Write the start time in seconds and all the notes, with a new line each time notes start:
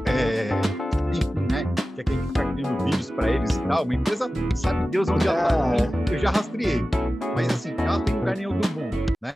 0.06 G1 G3 C4 D4 F4 A4, kick, closed hi-hat
0.21 muted clean electric guitar stroke
0.35 muted clean electric guitar stroke, closed hi-hat
0.50 G2 C4 D4 F4 A4
0.64 C4 F4 A4, snare, clap, closed hi-hat
0.79 C4 D4 F4 A4, muted clean electric guitar stroke
0.92 D2, muted clean electric guitar stroke, kick, closed hi-hat
1.07 C4 F4 A4
1.21 G2, muted clean electric guitar stroke, kick, closed hi-hat
1.36 G2 C4 F4 A4
1.49 C4 F4 A4, kick, closed hi-hat
1.65 F2, muted clean electric guitar stroke
1.77 snare, clap, closed hi-hat
1.93 muted clean electric guitar stroke
2.06 F1 C4 F4 A4, kick, open hi-hat
2.22 muted clean electric guitar stroke
2.35 F#1 F#3 B3 C#4 E4 G#4 B4, kick, closed hi-hat
2.51 muted clean electric guitar stroke
2.64 B3 C#4 E4 G#4, closed hi-hat
2.79 F#2 B3 E4 G#4, closed hi-hat
2.92 muted clean electric guitar stroke, snare, clap, closed hi-hat
3.08 B3 E4 B4
3.21 B1 B3 C#4 E4 F#4 B4, closed hi-hat
3.28 G#4
3.37 muted clean electric guitar stroke
3.50 F#2 B3 E4 G#4, kick, closed hi-hat
3.65 F#2, muted clean electric guitar stroke
3.78 muted clean electric guitar stroke, closed hi-hat
3.93 C#2 B3 E4 G#4
4.06 muted clean electric guitar stroke, snare, clap, closed hi-hat
4.22 B3 E4 B4
4.35 D#1 B3 E4 G#4, closed hi-hat
4.50 muted clean electric guitar stroke, kick
4.63 E1 E3 A3 B3 D4 F#4 A4 D5, kick, closed hi-hat
4.79 muted clean electric guitar stroke
4.92 muted clean electric guitar stroke, closed hi-hat
5.07 E2 B3 D4 F#4 A4 D5
5.21 F#4 A4 D5, snare, clap, closed hi-hat
5.36 B3 D4 F#4 G#4, muted clean electric guitar stroke
5.49 B1, muted clean electric guitar stroke, kick, closed hi-hat
5.64 F#4 A4 D5
5.78 E2, muted clean electric guitar stroke, kick, closed hi-hat
5.93 E2 F#4 A4 D5
6.06 F#4 A4 D5, kick, closed hi-hat
6.22 C#2, muted clean electric guitar stroke
6.35 snare, clap, closed hi-hat
6.50 muted clean electric guitar stroke
6.64 A#1 F#4 A4 D5, closed hi-hat
6.79 muted clean electric guitar stroke
6.92 B1 A3 B3 C#4 E4 F#4 A4 C#5, kick, closed hi-hat
7.07 muted clean electric guitar stroke
7.21 C#4 E4 F#4 G#4 A4 C#5, closed hi-hat
7.36 B2 E4 A4 C#5, closed hi-hat
7.49 muted clean electric guitar stroke, snare, clap, closed hi-hat
7.64 E4 A4 D#5
7.78 E2 C#4 E4 F#4 A4 D#5, closed hi-hat
7.93 muted clean electric guitar stroke
8.06 B2 E4 A4 C#5, kick, closed hi-hat
8.21 B2, muted clean electric guitar stroke
8.35 muted clean electric guitar stroke, closed hi-hat
8.50 F#2 E4 A4 C#5
8.63 snare, clap, closed hi-hat
8.78 E4 A4 D#5
8.92 F#1 E4 A4 C#5, closed hi-hat
9.07 muted clean electric guitar stroke, kick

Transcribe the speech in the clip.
é, enfim, né? Quer que a gente ficar criando vídeos para eles e tal. Uma empresa sabe Deus onde ela está. Ah. Eu já rastreei. Mas assim, ela tem lugar nenhum do mundo, né?